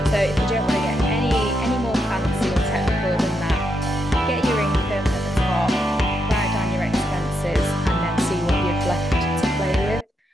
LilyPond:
<<
  \new Staff \with { instrumentName = "Harmonium" } { \time 4/4 \key g \major \tempo 4 = 96 << { <b d' b'>2 <g c' c''>4 <b d' b'>4~ | <b d' b'>8 <a e' e''>4 <d' d'' g''>2~ <d' d'' g''>8~ | <d' d'' g''>2 <a e' e''>4 <d' g' d''>4~ | <d' g' d''>8 <a e' e''>4 <b d' b'>2~ <b d' b'>8 | } \\ { g''2 g'2~ | g'8 a'4 b'2~ b'8~ | b'2 a'4 b'4~ | b'8 a'4 g''2~ g''8 | } >> }
  \new Staff \with { instrumentName = "Clean electric guitar" } { \clef bass \time 4/4 \key g \major <g, d g>8 <b, fis b>8 <d a d'>8 <g, d g>8 <c g c'>4 <a, e a>8 <g, d g>8 | <g, d g>8 <a, e a>4 <g, d g>4 <e b e'>8 <d a d'>8 <g, d g>8~ | <g, d g>8 <b, fis b>8 <d a d'>8 <g, d g>8 <a, e a>4 <g, d g>4 | <g, d g>8 <a, e a>4 <g, d g>4 <e b e'>8 <d a d'>8 <g, d g>8 | }
  \new Staff \with { instrumentName = "Fingered electric bass" } { \clef bass \time 4/4 \key g \major g,,8 b,,8 d,8 g,,8 c,4 a,,8 g,,8 | g,,8 a,,4 g,,4 e,8 d,8 g,,8~ | g,,8 b,,8 d,8 g,,8 a,,4 g,,4 | g,,8 a,,4 g,,4 e,8 d,8 g,,8 | }
  \new DrumStaff \with { instrumentName = "Drums" } \drummode { \time 4/4 <hho bd>8 bd8 <hho sn>8 bd8 <hho bd>8 sn8 <hho sn>8 bd16 sn16 | <hho bd>8 bd8 <hho sn>8 bd8 hho8 bd8 <hho sn>8 bd8 | <hho bd>8 bd8 <hho sn>8 bd8 <hho bd>4 <hho sn>4 | <hho bd>8 bd8 <hho sn>8 bd8 hho8 bd8 <hho sn>8 bd8 | }
>>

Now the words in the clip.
So if you don't want to get any any more fancy or technical than that, get your income at the top, write down your expenses, and then see what you've left to play with.